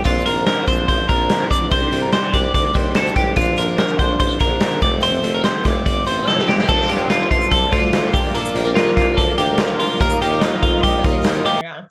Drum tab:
CC |----------------|----------------|----------------|----------------|
HH |x-x-x-x-x-x-x-x-|x-x-x-x-x-x-x-x-|x-x-x-x-x-x-x-x-|x-x-x-x-x-x-----|
SD |----o-------o---|----o-------o---|----o-------o---|----o-o-----oooo|
BD |o-----o-o-o---o-|o-----o-o-o---o-|o-----o-o-o---o-|------o-o-------|

CC |x---------------|----------------|----------------|
HH |--x-x-x-x-x-x-o-|x-x-x-x-x-x-x-o-|x-x-x-x-x-x-x-o-|
SD |----o-------o---|----o-o-----o---|----o-------o---|
BD |o-----o-o-o---o-|------o-o-------|o-----o-o-o-----|